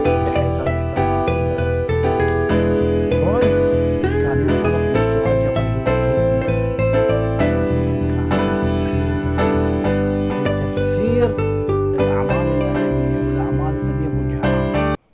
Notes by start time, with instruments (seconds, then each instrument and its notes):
0.04 fingered electric bass E1, grand piano B3 E4 G4, hollow-body jazz guitar B4
0.36 fingered electric bass E1, hollow-body jazz guitar D5
0.66 fingered electric bass E1, hollow-body jazz guitar E5
0.96 fingered electric bass F#1, grand piano B3 E4 G4
1.27 fingered electric bass E1, hollow-body jazz guitar B4
1.58 fingered electric bass E1, hollow-body jazz guitar B4
1.89 fingered electric bass E1, hollow-body jazz guitar A4
2.03 grand piano B3 E4 G4
2.19 fingered electric bass E1, hollow-body jazz guitar G#4
2.49 fingered electric bass E1, grand piano G#3 B3 D4 E4 B4
2.81 fingered electric bass E1
3.11 fingered electric bass E1, hollow-body jazz guitar B4
3.41 fingered electric bass F#1, grand piano G#3 B3 D4 E4 B4, hollow-body jazz guitar B4
3.72 fingered electric bass E1
4.03 fingered electric bass E1, hollow-body jazz guitar G#4
4.33 fingered electric bass E1
4.48 grand piano G#3 B3 D4 E4 B4, hollow-body jazz guitar F#4
4.64 fingered electric bass E1, hollow-body jazz guitar G#4
4.94 fingered electric bass A1, grand piano C4 E4 A4, hollow-body jazz guitar A4
5.25 fingered electric bass A1, hollow-body jazz guitar C5
5.56 fingered electric bass A1, hollow-body jazz guitar E5
5.86 fingered electric bass B1, grand piano C4 E4 A4, hollow-body jazz guitar C5
6.17 fingered electric bass A1
6.42 hollow-body jazz guitar C5
6.48 fingered electric bass A1, hollow-body jazz guitar B4
6.78 fingered electric bass A1, hollow-body jazz guitar C5
6.93 grand piano C4 E4 A4
7.09 fingered electric bass A1, hollow-body jazz guitar D5
7.39 fingered electric bass E1, grand piano G3 B3 D4 E4 B4, hollow-body jazz guitar E5
7.70 fingered electric bass E1
8.01 fingered electric bass E1
8.31 fingered electric bass F#1, grand piano G3 B3 D4 E4 A4
8.38 grand piano B4
8.62 fingered electric bass E1
8.93 fingered electric bass E1
9.23 fingered electric bass E1
9.38 grand piano G3 B3 D4 E4 A4
9.54 fingered electric bass E1
9.84 fingered electric bass G1, grand piano G3 B3 D4 B4
10.30 grand piano G3 B3 D4 B4
10.46 fingered electric bass G1, hollow-body jazz guitar D5
10.76 fingered electric bass G1, hollow-body jazz guitar B4
11.07 fingered electric bass G1
11.38 fingered electric bass G1, hollow-body jazz guitar A4
11.68 fingered electric bass G1, hollow-body jazz guitar G4
11.98 fingered electric bass G1, grand piano G3 B3 D4 B4, hollow-body jazz guitar B4
12.29 fingered electric bass C2, grand piano G3 D4 E4 C5, hollow-body jazz guitar C5
12.61 hollow-body jazz guitar D5
12.75 grand piano G3 D4 E4 C5
12.91 fingered electric bass C2
13.21 fingered electric bass C2
13.52 fingered electric bass C2
13.82 fingered electric bass C2
14.13 fingered electric bass C2
14.43 fingered electric bass C2, grand piano G3 D4 E4 C5
14.73 fingered electric bass D2, grand piano A3 D4 G4 D5